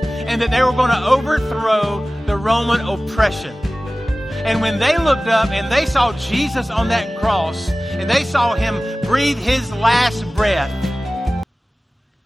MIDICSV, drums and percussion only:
0, 0, Header, 1, 2, 480
1, 0, Start_track
1, 0, Tempo, 449775
1, 1467, Time_signature, 4, 2, 24, 8
1, 12201, End_track
2, 0, Start_track
2, 0, Title_t, "Drums"
2, 24, Note_on_c, 9, 42, 65
2, 26, Note_on_c, 9, 36, 70
2, 33, Note_on_c, 9, 38, 96
2, 131, Note_off_c, 9, 42, 0
2, 133, Note_off_c, 9, 36, 0
2, 139, Note_off_c, 9, 38, 0
2, 273, Note_on_c, 9, 42, 52
2, 380, Note_off_c, 9, 42, 0
2, 503, Note_on_c, 9, 42, 66
2, 505, Note_on_c, 9, 36, 88
2, 609, Note_off_c, 9, 42, 0
2, 612, Note_off_c, 9, 36, 0
2, 740, Note_on_c, 9, 42, 62
2, 847, Note_off_c, 9, 42, 0
2, 979, Note_on_c, 9, 42, 75
2, 988, Note_on_c, 9, 38, 94
2, 1086, Note_off_c, 9, 42, 0
2, 1094, Note_off_c, 9, 38, 0
2, 1226, Note_on_c, 9, 42, 57
2, 1333, Note_off_c, 9, 42, 0
2, 1460, Note_on_c, 9, 42, 76
2, 1467, Note_on_c, 9, 36, 86
2, 1566, Note_off_c, 9, 42, 0
2, 1574, Note_off_c, 9, 36, 0
2, 1703, Note_on_c, 9, 42, 55
2, 1809, Note_off_c, 9, 42, 0
2, 1835, Note_on_c, 9, 38, 28
2, 1942, Note_off_c, 9, 38, 0
2, 1946, Note_on_c, 9, 42, 71
2, 1955, Note_on_c, 9, 38, 92
2, 2053, Note_off_c, 9, 42, 0
2, 2062, Note_off_c, 9, 38, 0
2, 2193, Note_on_c, 9, 42, 52
2, 2299, Note_off_c, 9, 42, 0
2, 2433, Note_on_c, 9, 36, 84
2, 2436, Note_on_c, 9, 42, 67
2, 2540, Note_off_c, 9, 36, 0
2, 2543, Note_off_c, 9, 42, 0
2, 2674, Note_on_c, 9, 42, 57
2, 2780, Note_off_c, 9, 42, 0
2, 2912, Note_on_c, 9, 42, 70
2, 2921, Note_on_c, 9, 38, 90
2, 3019, Note_off_c, 9, 42, 0
2, 3028, Note_off_c, 9, 38, 0
2, 3165, Note_on_c, 9, 42, 52
2, 3272, Note_off_c, 9, 42, 0
2, 3397, Note_on_c, 9, 36, 92
2, 3402, Note_on_c, 9, 42, 68
2, 3504, Note_off_c, 9, 36, 0
2, 3509, Note_off_c, 9, 42, 0
2, 3646, Note_on_c, 9, 42, 51
2, 3752, Note_off_c, 9, 42, 0
2, 3878, Note_on_c, 9, 36, 65
2, 3883, Note_on_c, 9, 42, 66
2, 3891, Note_on_c, 9, 38, 90
2, 3985, Note_off_c, 9, 36, 0
2, 3990, Note_off_c, 9, 42, 0
2, 3998, Note_off_c, 9, 38, 0
2, 4132, Note_on_c, 9, 42, 48
2, 4239, Note_off_c, 9, 42, 0
2, 4358, Note_on_c, 9, 36, 86
2, 4362, Note_on_c, 9, 42, 65
2, 4465, Note_off_c, 9, 36, 0
2, 4469, Note_off_c, 9, 42, 0
2, 4605, Note_on_c, 9, 42, 58
2, 4712, Note_off_c, 9, 42, 0
2, 4838, Note_on_c, 9, 42, 70
2, 4846, Note_on_c, 9, 38, 94
2, 4945, Note_off_c, 9, 42, 0
2, 4953, Note_off_c, 9, 38, 0
2, 5081, Note_on_c, 9, 42, 53
2, 5187, Note_off_c, 9, 42, 0
2, 5317, Note_on_c, 9, 36, 91
2, 5317, Note_on_c, 9, 42, 79
2, 5424, Note_off_c, 9, 36, 0
2, 5424, Note_off_c, 9, 42, 0
2, 5561, Note_on_c, 9, 42, 58
2, 5668, Note_off_c, 9, 42, 0
2, 5796, Note_on_c, 9, 36, 69
2, 5797, Note_on_c, 9, 42, 73
2, 5805, Note_on_c, 9, 38, 100
2, 5902, Note_off_c, 9, 36, 0
2, 5903, Note_off_c, 9, 42, 0
2, 5912, Note_off_c, 9, 38, 0
2, 6037, Note_on_c, 9, 42, 54
2, 6144, Note_off_c, 9, 42, 0
2, 6276, Note_on_c, 9, 36, 93
2, 6282, Note_on_c, 9, 42, 73
2, 6382, Note_off_c, 9, 36, 0
2, 6388, Note_off_c, 9, 42, 0
2, 6514, Note_on_c, 9, 42, 58
2, 6620, Note_off_c, 9, 42, 0
2, 6753, Note_on_c, 9, 42, 71
2, 6761, Note_on_c, 9, 38, 94
2, 6860, Note_off_c, 9, 42, 0
2, 6868, Note_off_c, 9, 38, 0
2, 6994, Note_on_c, 9, 42, 53
2, 7101, Note_off_c, 9, 42, 0
2, 7235, Note_on_c, 9, 36, 93
2, 7235, Note_on_c, 9, 42, 66
2, 7342, Note_off_c, 9, 36, 0
2, 7342, Note_off_c, 9, 42, 0
2, 7470, Note_on_c, 9, 42, 53
2, 7577, Note_off_c, 9, 42, 0
2, 7711, Note_on_c, 9, 42, 71
2, 7715, Note_on_c, 9, 36, 69
2, 7719, Note_on_c, 9, 38, 98
2, 7817, Note_off_c, 9, 42, 0
2, 7821, Note_off_c, 9, 36, 0
2, 7826, Note_off_c, 9, 38, 0
2, 7952, Note_on_c, 9, 42, 49
2, 8058, Note_off_c, 9, 42, 0
2, 8192, Note_on_c, 9, 42, 67
2, 8193, Note_on_c, 9, 36, 89
2, 8299, Note_off_c, 9, 42, 0
2, 8300, Note_off_c, 9, 36, 0
2, 8424, Note_on_c, 9, 42, 58
2, 8531, Note_off_c, 9, 42, 0
2, 8671, Note_on_c, 9, 42, 71
2, 8680, Note_on_c, 9, 38, 99
2, 8778, Note_off_c, 9, 42, 0
2, 8786, Note_off_c, 9, 38, 0
2, 8914, Note_on_c, 9, 42, 55
2, 9020, Note_off_c, 9, 42, 0
2, 9157, Note_on_c, 9, 36, 92
2, 9157, Note_on_c, 9, 42, 70
2, 9263, Note_off_c, 9, 36, 0
2, 9264, Note_off_c, 9, 42, 0
2, 9399, Note_on_c, 9, 42, 56
2, 9506, Note_off_c, 9, 42, 0
2, 9629, Note_on_c, 9, 42, 78
2, 9638, Note_on_c, 9, 38, 98
2, 9736, Note_off_c, 9, 42, 0
2, 9745, Note_off_c, 9, 38, 0
2, 9875, Note_on_c, 9, 42, 57
2, 9981, Note_off_c, 9, 42, 0
2, 10113, Note_on_c, 9, 42, 73
2, 10116, Note_on_c, 9, 36, 88
2, 10219, Note_off_c, 9, 42, 0
2, 10223, Note_off_c, 9, 36, 0
2, 10351, Note_on_c, 9, 42, 63
2, 10458, Note_off_c, 9, 42, 0
2, 10594, Note_on_c, 9, 42, 78
2, 10602, Note_on_c, 9, 38, 93
2, 10700, Note_off_c, 9, 42, 0
2, 10709, Note_off_c, 9, 38, 0
2, 10832, Note_on_c, 9, 42, 52
2, 10939, Note_off_c, 9, 42, 0
2, 11071, Note_on_c, 9, 49, 105
2, 11074, Note_on_c, 9, 36, 99
2, 11178, Note_off_c, 9, 49, 0
2, 11181, Note_off_c, 9, 36, 0
2, 11313, Note_on_c, 9, 42, 61
2, 11420, Note_off_c, 9, 42, 0
2, 11554, Note_on_c, 9, 42, 80
2, 11562, Note_on_c, 9, 38, 96
2, 11661, Note_off_c, 9, 42, 0
2, 11669, Note_off_c, 9, 38, 0
2, 11793, Note_on_c, 9, 42, 60
2, 11900, Note_off_c, 9, 42, 0
2, 12028, Note_on_c, 9, 36, 97
2, 12028, Note_on_c, 9, 42, 78
2, 12135, Note_off_c, 9, 36, 0
2, 12135, Note_off_c, 9, 42, 0
2, 12201, End_track
0, 0, End_of_file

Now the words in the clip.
and that they were going to overthrow the Roman oppression. And when they looked up and they saw Jesus on that cross and they saw him breathe his last breath,